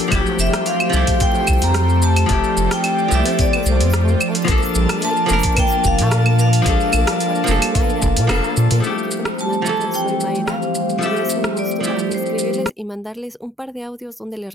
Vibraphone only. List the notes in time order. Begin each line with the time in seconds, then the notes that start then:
0.40 E5
0.67 F5
1.22 G5
1.64 A#5
2.04 A5
2.73 G5
3.14 E5
3.40 D5
3.68 C5
5.05 A5
5.59 G5
5.87 F5
6.41 F5
9.41 A5
9.95 G5
10.50 F5
11.04 E5
11.59 D5
12.14 C5